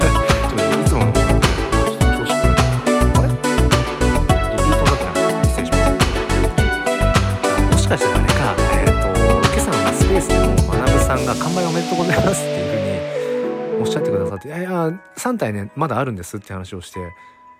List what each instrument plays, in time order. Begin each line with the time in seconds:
Already playing: analog synth pad C#3 A3 G4, analog polysynth C#4 E4 G4 A4
0.01 fm bass A1, analog synth lead C#5, muted clean electric guitar stroke, open hi-hat, tambourine, shaker
0.15 clean electric guitar E4, shaker
0.29 fm bass A1, kick, snare, clap, closed hi-hat, tambourine, shaker
0.44 clean electric guitar C#4, shaker
0.58 analog polysynth C#4 E4 G4 A4, analog synth lead E5, muted clean electric guitar stroke, open hi-hat, tambourine, shaker
0.72 clean electric guitar A3, clap, shaker
0.86 kick, closed hi-hat, tambourine, shaker
1.01 fm bass A2, clean electric guitar B3, shaker
1.15 fm bass A1, analog polysynth C#4 E4 G4 A4, analog synth lead E5, muted clean electric guitar stroke, open hi-hat, tambourine, shaker
1.29 fm bass A1, clean electric guitar C#4, shaker
1.43 fm bass G1, clean electric guitar B3, kick, snare, clap, closed hi-hat, tambourine, shaker
1.58 analog polysynth C#4 E4 G4 A4, shaker
1.72 fm bass A1, analog polysynth C#4 E4 G4 A4, analog synth lead C#5, muted clean electric guitar stroke, open hi-hat, tambourine, shaker
1.87 clean electric guitar A3, shaker
2.01 fm bass B1, analog synth pad D3 B3 A4, clean electric guitar A3, analog polysynth B3 D4 F#4 A4, analog synth lead F#5, kick, closed hi-hat, tambourine, shaker
2.15 shaker
2.29 clean electric guitar B3, analog synth lead E5, open hi-hat, tambourine, shaker
2.44 fm bass B1, muted clean electric guitar stroke, shaker
2.58 fm bass B2, muted clean electric guitar stroke, kick, snare, clap, closed hi-hat, tambourine, shaker
2.73 shaker
2.86 analog polysynth B3 D4 F#4 A4, clean electric guitar B3, analog synth lead D5, open hi-hat, tambourine, shaker
3.01 fm bass B1, clean electric guitar D4, shaker
3.15 fm bass B2, clean electric guitar E4, kick, closed hi-hat, tambourine, shaker
3.29 muted clean electric guitar stroke, shaker
3.44 analog polysynth B3 D4 F#4 A4, analog synth lead B4, open hi-hat, tambourine, shaker
3.58 fm bass B1, clean electric guitar E4, shaker
3.72 fm bass B2, clean electric guitar D4, analog synth lead D5, kick, snare, clap, closed hi-hat, tambourine, shaker
3.86 analog polysynth B3 D4 F#4 A4, muted clean electric guitar stroke, shaker
4.01 fm bass B1, analog polysynth B3 D4 F#4 A4, analog synth lead B4, open hi-hat, tambourine, shaker
4.15 fm bass E1, clean electric guitar D4, shaker
4.29 fm bass F#1, analog synth pad E3 A3 F#4, analog polysynth C#4 E4 F#4 A4, clean electric guitar F#4, analog synth lead E5, kick, closed hi-hat, shaker
4.44 shaker
4.58 fm bass F#1, analog synth lead C#5, muted clean electric guitar stroke, open hi-hat, tambourine, shaker
4.72 clean electric guitar E4, shaker
4.86 fm bass A1, kick, snare, clap, closed hi-hat, tambourine, shaker
5.01 clean electric guitar C#4, shaker
5.15 analog polysynth C#4 E4 F#4 A4, analog synth lead E5, muted clean electric guitar stroke, open hi-hat, tambourine, shaker
5.29 clean electric guitar A3, shaker
5.43 kick, closed hi-hat, tambourine, shaker
5.58 clean electric guitar B3, shaker
5.72 fm bass F#1, analog polysynth C#4 E4 F#4 A4, analog synth lead E5, muted clean electric guitar stroke, open hi-hat, tambourine, shaker
5.86 clean electric guitar C#4, shaker
6.01 fm bass F#1, clean electric guitar B3, kick, snare, clap, closed hi-hat, tambourine, shaker
6.15 analog polysynth C#4 E4 F#4 A4, shaker
6.29 fm bass F#1, analog polysynth C#4 E4 F#4 A4, muted clean electric guitar stroke, open hi-hat, tambourine, shaker
6.44 clean electric guitar A3, shaker
6.58 fm bass G1, analog synth pad G3 B3 B4, clean electric guitar A3, analog polysynth D4 F#4 G4 B4, analog synth lead F#5, kick, closed hi-hat, tambourine, shaker
6.72 shaker
6.86 clean electric guitar B3, analog synth lead E5, open hi-hat, tambourine, shaker
7.01 fm bass G1, muted clean electric guitar stroke, shaker
7.15 fm bass G2, muted clean electric guitar stroke, kick, snare, clap, closed hi-hat, tambourine, shaker
7.30 shaker
7.44 clean electric guitar B3, analog polysynth D4 F#4 G4 B4, analog synth lead D5, open hi-hat, tambourine, shaker
7.58 fm bass G1, clean electric guitar D4, shaker
7.72 fm bass G2, clean electric guitar E4, kick, closed hi-hat, tambourine, shaker
7.87 muted clean electric guitar stroke, shaker
8.01 analog polysynth D4 F#4 G4 B4, analog synth lead B4, open hi-hat, tambourine, shaker
8.15 fm bass G1, clean electric guitar E4, shaker
8.29 fm bass G2, clean electric guitar D4, analog synth lead D5, kick, snare, clap, closed hi-hat, tambourine, shaker
8.43 analog polysynth D4 F#4 G4 B4, muted clean electric guitar stroke, shaker
8.57 fm bass A1, analog synth pad C#3 A3 G4, analog polysynth C#4 E4 G4 A4, analog synth lead C#5, open hi-hat, tambourine, shaker
8.72 fm bass G1, clean electric guitar C#4, shaker
8.86 fm bass A1, clean electric guitar A3, analog synth lead E5, kick, closed hi-hat, shaker
9.01 shaker
9.14 fm bass A1, analog synth lead C#5, muted clean electric guitar stroke, open hi-hat, shaker
9.29 clean electric guitar B3, shaker
9.44 fm bass C#2, kick, snare, clap, closed hi-hat, tambourine, shaker
9.58 clean electric guitar C#4, shaker
9.72 analog polysynth C#4 E4 G4 A4, analog synth lead E5, muted clean electric guitar stroke, open hi-hat, tambourine, shaker
9.87 clean electric guitar B3, clap, shaker
10.00 fm bass F#1, analog synth pad E3 A3 F#4, analog polysynth C#4 E4 F#4 A4, kick, closed hi-hat, tambourine, shaker
10.15 clean electric guitar C#4, shaker
10.29 fm bass F#1, analog polysynth C#4 E4 F#4 A4, analog synth lead E5, muted clean electric guitar stroke, open hi-hat, tambourine, shaker
10.44 clean electric guitar B3, shaker
10.58 fm bass A1, clean electric guitar A3, kick, closed hi-hat, high tom, tambourine, shaker
10.72 analog polysynth C#4 E4 F#4 A4, mid tom, shaker
10.86 fm bass A1, analog polysynth C#4 E4 F#4 B4, analog synth lead C#5, soft synth lead E5, muted clean electric guitar stroke, mid tom, open hi-hat, tambourine, shaker
11.01 clean electric guitar C#4, floor tom, shaker
11.15 analog synth pad D3 B3 A4, analog polysynth B3 D4 A4, soft synth lead D5, downlifter
11.44 soft synth lead F#5
12.01 soft synth lead E5
12.29 soft synth lead D5
12.58 soft synth lead D5
12.72 soft synth lead C#5
12.87 soft synth lead D5
13.15 soft synth lead B4
13.43 analog synth pad E3 A3 F#4, analog polysynth A3 E4 F#4
13.72 soft synth lead A4
14.01 soft synth lead B4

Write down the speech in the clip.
ちょっと待って、いつもの音楽じゃないとね、ちょっと調子くるんだよな。あれ？リピートになってなかった？はい、失礼しました。あ、もしかしたらあれか。えっ、ー、と、今朝のね、スペースでも、学さんが完売おめでとうございますっていうふうに おっしゃってくださって、いやいや、3体ね、まだあるんですって話をして、